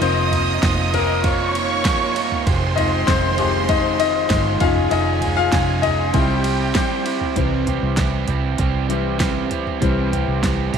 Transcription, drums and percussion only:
0.02 ride medium
0.32 floor tom medium
0.32 ride medium
0.63 kick loud
0.63 snare loud
0.63 ride medium
0.94 floor tom medium
0.94 ride medium
1.24 kick loud
1.24 ride medium
1.55 ride medium
1.85 kick loud
1.85 snare loud
1.85 ride medium
2.16 ride medium
2.32 floor tom medium
2.47 kick loud
2.47 ride medium
2.77 floor tom medium
2.77 ride medium
3.08 kick loud
3.08 snare loud
3.08 ride medium
3.38 floor tom medium
3.38 ride medium
3.69 kick loud
3.69 ride medium
4.00 ride medium
4.30 kick loud
4.30 snare loud
4.30 ride medium
4.60 kick loud
4.60 ride medium
4.76 floor tom medium
4.91 ride medium
5.21 floor tom medium
5.21 ride medium
5.52 kick loud
5.52 snare loud
5.52 ride medium
5.83 floor tom medium
5.83 ride medium
6.14 kick loud
6.14 ride medium
6.44 ride medium
6.75 kick loud
6.75 snare loud
6.75 ride medium
7.06 ride medium
7.21 floor tom medium
7.36 kick loud
7.36 closed hi-hat medium
7.67 closed hi-hat medium
7.67 floor tom medium
7.97 kick loud
7.97 snare loud
7.97 closed hi-hat medium
8.28 closed hi-hat medium
8.28 floor tom medium
8.58 kick loud
8.58 closed hi-hat medium
8.90 closed hi-hat medium
9.20 kick loud
9.20 snare loud
9.20 closed hi-hat loud
9.51 closed hi-hat medium
9.51 floor tom medium
9.67 floor tom medium
9.82 kick loud
9.82 closed hi-hat medium
10.13 closed hi-hat medium
10.13 floor tom medium
10.43 kick loud
10.43 snare loud
10.43 closed hi-hat medium
10.74 closed hi-hat medium
10.74 floor tom medium

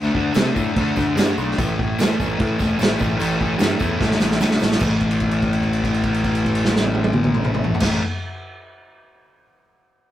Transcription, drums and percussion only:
0.15 kick medium
0.34 snare loud
0.34 tambourine loud
0.34 crash medium
0.56 kick loud
0.56 tambourine medium
0.76 kick loud
0.76 tambourine soft
0.76 crash medium
0.96 kick loud
0.96 snare soft
0.96 tambourine medium
1.17 snare loud
1.17 tambourine loud
1.17 crash medium
1.38 tambourine medium
1.51 snare soft
1.58 kick loud
1.58 tambourine medium
1.58 crash medium
1.79 kick medium
1.99 snare loud
1.99 tambourine loud
1.99 crash medium
2.20 kick loud
2.20 tambourine medium
2.40 kick loud
2.40 tambourine soft
2.40 crash medium
2.59 kick loud
2.59 snare soft
2.59 tambourine medium
2.79 snare loud
2.79 tambourine loud
2.79 crash medium
2.99 kick loud
2.99 tambourine medium
3.20 tambourine medium
3.20 crash medium
3.41 kick medium
3.41 tambourine soft
3.59 snare loud
3.59 tambourine loud
3.59 crash medium
3.79 kick medium
3.79 tambourine medium
4.00 kick loud
4.00 snare medium
4.00 tambourine soft
4.11 snare medium
4.20 snare medium
4.20 tambourine medium
4.32 snare medium
4.40 snare loud
4.40 tambourine loud
4.51 snare medium
4.60 snare loud
4.60 tambourine medium
4.71 snare loud
4.79 kick loud
4.79 crash loud
4.79 tambourine medium
5.00 kick medium
5.00 crash soft
5.11 crash soft
5.20 kick medium
5.20 crash soft
5.31 crash soft
5.42 kick medium
5.42 crash soft
5.53 crash soft
5.63 kick medium
5.63 crash soft
5.73 crash medium
5.84 kick medium
5.84 crash medium
5.94 crash soft
6.03 kick medium
6.03 crash medium
6.14 crash medium
6.24 kick medium
6.24 crash medium
6.35 crash medium
6.45 kick medium
6.45 crash medium
6.55 crash medium
6.65 snare medium
6.76 snare loud
6.84 high tom loud
6.94 high tom loud
7.04 high tom loud
7.13 mid tom loud
7.24 mid tom loud
7.34 mid tom loud
7.44 mid tom loud
7.54 mid tom loud
7.64 floor tom loud
7.75 floor tom loud
7.80 kick loud
7.80 snare loud
7.80 crash loud

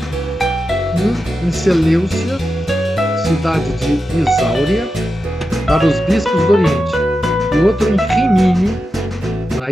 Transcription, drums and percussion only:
0.02 snare soft
0.12 kick soft
0.12 ride medium
0.40 kick soft
0.40 hi-hat pedal medium
0.40 ride medium
0.58 ride soft
0.68 kick soft
0.68 ride medium
0.97 kick soft
0.97 hi-hat pedal medium
0.97 ride medium
1.14 snare soft
1.25 kick soft
1.25 ride medium
1.53 kick soft
1.53 hi-hat pedal medium
1.53 ride medium
1.70 snare medium
1.70 ride medium
1.82 kick soft
1.82 ride medium
2.10 kick soft
2.10 hi-hat pedal medium
2.10 ride medium
2.27 ride medium
2.39 kick soft
2.39 ride medium
2.67 kick soft
2.67 hi-hat pedal medium
2.67 ride medium
2.85 ride medium
2.96 kick soft
2.96 ride medium
3.24 kick soft
3.24 hi-hat pedal medium
3.24 ride medium
3.42 ride medium
3.53 kick soft
3.53 ride medium
3.70 kick medium
3.81 kick soft
3.81 hi-hat pedal medium
3.81 ride medium
3.99 ride medium
4.09 kick soft
4.09 ride medium
4.38 kick soft
4.38 hi-hat pedal medium
4.38 ride medium
4.55 ride medium
4.66 kick soft
4.66 ride medium
4.95 kick soft
4.95 hi-hat pedal medium
4.95 ride medium
5.41 high tom medium
5.52 snare medium
5.52 hi-hat pedal medium
5.69 kick medium
5.69 crash medium
5.80 brush sweep medium
5.80 kick soft
5.80 snare soft
6.09 kick soft
6.09 snare medium
6.09 hi-hat pedal medium
6.26 snare soft
6.38 brush sweep soft
6.38 kick soft
6.38 snare soft
6.66 kick soft
6.66 snare medium
6.66 hi-hat pedal medium
6.94 brush sweep soft
6.94 kick soft
6.94 snare soft
7.23 kick soft
7.23 snare medium
7.23 hi-hat pedal medium
7.39 snare soft
7.51 brush sweep soft
7.51 kick soft
7.51 snare soft
7.80 kick soft
7.80 snare medium
7.80 hi-hat pedal medium
7.98 snare soft
8.09 brush sweep soft
8.09 kick soft
8.09 snare soft
8.37 kick soft
8.37 snare medium
8.37 hi-hat pedal medium
8.54 snare soft
8.65 brush sweep medium
8.65 kick soft
8.65 snare soft
8.94 kick soft
8.94 snare medium
8.94 hi-hat pedal medium
9.11 snare soft
9.22 brush sweep medium
9.22 kick soft
9.22 snare soft
9.51 kick soft
9.51 snare medium
9.51 hi-hat pedal medium

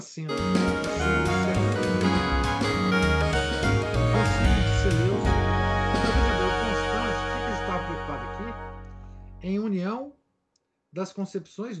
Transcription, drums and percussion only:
0.37 ride medium
0.55 snare medium
0.55 ride medium
0.67 hi-hat pedal medium
0.84 ride medium
1.25 hi-hat pedal soft
1.25 ride medium
1.43 ride soft
1.54 ride medium
1.72 ride soft
1.83 hi-hat pedal soft
1.83 ride medium
2.01 ride medium
2.13 snare soft
2.32 kick medium
2.44 hi-hat pedal medium
2.44 ride medium
2.61 snare medium
2.61 ride medium
3.02 hi-hat pedal medium
3.02 ride medium
3.20 ride soft
3.33 ride medium
3.51 snare soft
3.63 hi-hat pedal medium
3.63 ride medium
3.82 ride soft
3.94 ride medium
4.25 hi-hat pedal soft
4.25 ride medium
4.44 kick medium
4.44 crash medium
4.77 kick soft
4.91 hi-hat pedal soft
4.91 ride medium
5.25 kick medium
5.25 crash medium
5.94 snare medium
6.04 snare medium
6.15 kick medium

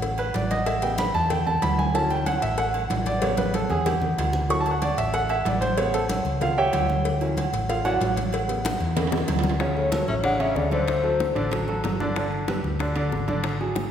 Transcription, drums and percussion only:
0.02 cowbell loud
0.02 high conga soft
0.02 low agogo medium
0.18 high conga soft
0.18 low agogo loud
0.34 cowbell medium
0.34 high conga medium
0.34 low timbale medium
0.51 cowbell medium
0.51 high conga medium
0.51 low agogo medium
0.66 cowbell loud
0.66 high conga soft
0.66 low agogo loud
0.82 cowbell medium
0.82 high conga soft
0.98 cowbell medium
0.98 high conga loud
0.98 low timbale medium
0.98 low agogo medium
1.14 high conga soft
1.14 low agogo medium
1.30 cowbell loud
1.30 high conga soft
1.30 low conga medium
1.30 low agogo medium
1.47 high conga soft
1.47 low conga medium
1.62 cowbell medium
1.62 high conga loud
1.62 low timbale medium
1.62 low agogo loud
1.79 high conga medium
1.95 cowbell loud
1.95 high conga soft
2.10 high conga soft
2.10 low agogo medium
2.26 cowbell medium
2.26 high conga medium
2.26 low timbale medium
2.26 low agogo loud
2.42 cowbell medium
2.42 high conga soft
2.58 cowbell loud
2.58 high conga soft
2.58 low agogo medium
2.74 high conga soft
2.74 low agogo loud
2.90 cowbell medium
2.90 high conga medium
2.90 low timbale medium
3.06 cowbell medium
3.06 high conga medium
3.06 low agogo medium
3.22 cowbell loud
3.22 high conga loud
3.22 low agogo loud
3.37 cowbell medium
3.37 high conga loud
3.54 cowbell medium
3.54 high conga medium
3.54 low timbale medium
3.54 low agogo medium
3.70 low conga loud
3.70 low agogo medium
3.86 cowbell loud
3.86 low conga loud
3.86 low agogo loud
4.02 low conga loud
4.18 cowbell medium
4.18 low timbale medium
4.18 low agogo loud
4.33 low conga medium
4.49 cowbell loud
4.49 high conga soft
4.66 high conga soft
4.66 low agogo medium
4.82 cowbell medium
4.82 high conga medium
4.82 low timbale medium
4.82 low agogo loud
4.97 cowbell medium
4.97 high conga soft
5.14 cowbell loud
5.14 high conga soft
5.14 low agogo medium
5.29 high conga soft
5.29 low agogo loud
5.45 cowbell medium
5.45 high conga medium
5.45 low timbale medium
5.62 cowbell medium
5.62 high conga medium
5.62 low agogo medium
5.78 cowbell loud
5.78 low agogo loud
5.94 cowbell medium
5.94 high conga soft
6.09 cowbell medium
6.09 high conga loud
6.09 low timbale medium
6.09 low agogo medium
6.25 high conga soft
6.25 low agogo medium
6.41 cowbell medium
6.41 high conga soft
6.41 low conga medium
6.41 low agogo loud
6.58 high conga soft
6.73 cowbell medium
6.73 high conga medium
6.73 low timbale medium
6.73 low agogo loud
6.90 high conga medium
7.05 cowbell loud
7.05 high conga soft
7.21 high conga soft
7.21 low agogo medium
7.37 cowbell medium
7.37 high conga medium
7.37 low timbale medium
7.37 low agogo loud
7.53 cowbell medium
7.53 high conga soft
7.69 cowbell loud
7.69 high conga soft
7.69 low agogo medium
7.85 high conga soft
7.85 low agogo loud
8.01 cowbell medium
8.01 high conga medium
8.01 low timbale medium
8.17 cowbell medium
8.17 high conga medium
8.17 low agogo medium
8.33 cowbell loud
8.33 high conga soft
8.33 low agogo loud
8.49 cowbell medium
8.49 high conga soft
8.65 cowbell medium
8.65 high bongo medium
8.65 high conga medium
8.65 low timbale medium
8.65 low agogo medium
8.80 high conga soft
8.80 low agogo medium
8.97 cowbell loud
8.97 low bongo loud
8.97 high conga soft
8.97 low conga loud
8.97 high timbale loud
8.97 low agogo medium
9.07 high timbale loud
9.12 low bongo loud
9.12 high conga soft
9.18 low timbale medium
9.28 cowbell medium
9.28 low bongo medium
9.28 high conga medium
9.28 low timbale medium
9.28 low agogo loud
9.39 low timbale medium
9.43 low bongo medium
9.43 high conga medium
9.49 low timbale medium
9.60 high bongo medium
9.60 high conga soft
9.60 high timbale medium
9.77 high conga soft
9.92 high bongo medium
9.92 high conga loud
9.92 high timbale medium
10.08 high bongo soft
10.24 high bongo medium
10.24 high conga soft
10.24 high timbale medium
10.40 high bongo soft
10.40 high conga soft
10.40 high timbale medium
10.56 high bongo soft
10.56 low bongo medium
10.56 high conga soft
10.71 high bongo soft
10.71 high conga medium
10.71 high timbale medium
10.88 high bongo medium
10.88 high timbale medium
11.03 high conga soft
11.20 high bongo medium
11.20 high conga medium
11.20 high timbale medium
11.36 high bongo soft
11.36 high conga soft
11.36 high timbale medium
11.51 high bongo medium
11.51 high conga soft
11.51 low conga medium
11.51 high timbale medium
11.68 high bongo soft
11.68 high conga soft
11.68 low conga medium
11.84 high bongo soft
11.84 low bongo medium
11.84 high conga medium
11.84 high timbale loud
11.84 low timbale medium
12.00 high bongo soft
12.00 high conga medium
12.16 high bongo medium
12.16 high conga soft
12.16 high timbale medium
12.32 high conga soft
12.48 high bongo medium
12.48 high conga medium
12.48 high timbale medium
12.64 high bongo soft
12.79 high bongo medium
12.79 high conga soft
12.79 high timbale medium
12.96 high bongo soft
12.96 high conga soft
12.96 high timbale medium
13.12 high bongo soft
13.12 low bongo medium
13.12 high conga soft
13.28 high bongo soft
13.28 high conga medium
13.28 high timbale medium
13.44 high bongo medium
13.44 high conga soft
13.44 high timbale medium
13.61 high conga soft
13.76 high bongo medium
13.76 high conga medium
13.76 high timbale medium

